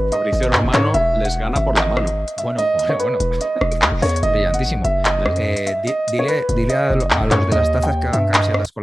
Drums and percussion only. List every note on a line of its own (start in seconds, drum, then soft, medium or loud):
0.12 closed hi-hat medium
0.43 closed hi-hat medium
0.53 clap loud
0.74 clap medium
0.74 closed hi-hat medium
0.94 closed hi-hat medium
1.25 closed hi-hat medium
1.56 closed hi-hat medium
1.76 clap loud
1.76 closed hi-hat medium
1.97 cross-stick medium
2.07 closed hi-hat medium
2.28 closed hi-hat medium
2.38 closed hi-hat medium
2.59 closed hi-hat medium
2.79 closed hi-hat loud
3.00 closed hi-hat medium
3.20 closed hi-hat medium
3.41 closed hi-hat medium
3.61 cross-stick medium
3.72 closed hi-hat medium
3.82 clap loud
4.02 closed hi-hat medium
4.02 open hi-hat medium
4.09 closed hi-hat medium
4.16 closed hi-hat medium
4.23 closed hi-hat medium
4.54 closed hi-hat medium
4.85 closed hi-hat medium
5.05 clap loud
5.05 closed hi-hat medium
5.26 cross-stick medium
5.36 closed hi-hat medium
5.57 closed hi-hat medium
5.67 closed hi-hat medium
5.87 closed hi-hat medium
6.08 closed hi-hat loud
6.28 closed hi-hat medium
6.49 closed hi-hat medium
6.70 closed hi-hat medium
7.00 closed hi-hat medium
7.11 clap loud
7.31 clap medium
7.31 closed hi-hat medium
7.52 closed hi-hat medium
7.83 closed hi-hat medium
8.13 closed hi-hat medium
8.34 clap loud
8.34 closed hi-hat medium
8.54 cross-stick medium